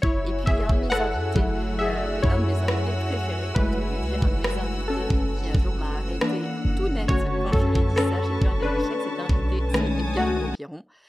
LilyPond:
<<
  \new Staff \with { instrumentName = "String section" } { \time 4/4 \key fis \minor \tempo 4 = 68 << { e'''1~ | e'''1 | r2. dis'''4 | } \\ { <fis' fis'' gis''>1~ | <fis' fis'' gis''>2. <ais fis''>4 | <b' a'' cis'''>2. <cis'' gis''>4 | } >> }
  \new Staff \with { instrumentName = "Synth keys" } { \time 4/4 \key fis \minor << { <e' cis''>8 <gis' e''>8 <a' fis''>4 <gis' e''>8 <e' cis''>4. | <e' b'>4. <cis' a'>2 r8 | <fis' cis''>8 <cis' a'>8 <cis' a'>8. <d' b'>4.~ <d' b'>16 <a fis'>8 | } \\ { r4. <fis a e'>4. r4 | <gis a e'>4. r4. <e ais d'>4 | <d a cis'>4. r4. <dis gis a cis'>4 | } >> }
  \new Staff \with { instrumentName = "808-style bass" } { \clef bass \time 4/4 \key fis \minor fis,,8 fis,,8. fis,16 fis,,4 fis,4. | fis,,8 cis,16 fis,,4 fis,,8 fis,,8. r8 fis,,8 | fis,,8 fis,4 fis,,8 r8 b,,4 cis,16 b,,16 | }
  \new DrumStaff \with { instrumentName = "Drums" } \drummode { \time 4/4 bd8 bd16 bd16 ss8 bd8 r8 bd8 ss4 | bd8. bd16 ss8. bd16 r16 bd8. ss4 | bd8 bd16 bd16 ss8 bd8 r8 bd8 ss4 | }
>>